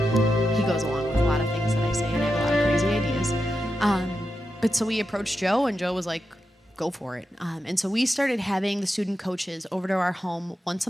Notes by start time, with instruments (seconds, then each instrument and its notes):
Already playing: double bass section A1, synth drone A1, cello section A3, glass harmonica G4 C5 E5, viola section G4, violin section C5 E5, celesta D5 D6
0.13 cello section A2, celesta C5 C6
0.63 cello section A3, celesta G4 G5
1.14 synth drone A1, double bass section A1, cello section A2, viola section F4, french horn section F4 C5, glass harmonica F4 F5 C6, violin section C5 F5, taiko
1.65 cello section A2
1.90 taiko
2.14 cello section A3 D4
2.39 taiko low-mid
2.64 cello section A2, taiko
3.13 cello section A2 C4, french horn section F4 C5
3.65 cello section A2
3.89 taiko
4.14 cello section A2 B3
4.64 cello section A3
5.13 synth drone A1, double bass section A1, cello section A2 B3, glass harmonica F4 A4 F5, french horn section F4 A4, viola section F4, violin section C5 F5, celesta D5, taiko
5.64 cello section A2
5.90 taiko
6.14 cello section A3
6.40 taiko low-mid
6.64 cello section A2, taiko
7.14 cello section A2, french horn section F4 C5
7.64 cello section A2, celesta B5
7.89 taiko
8.14 cello section A2, taiko mid
8.39 taiko high
8.64 cello section A3, taiko high
8.89 taiko low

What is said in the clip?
He goes along with a lot of things that I say, and I have a lot of crazy ideas. Um, but so we approached Joe, and Joe was like, go for it. Um, and so we started having the student coaches over to our home once a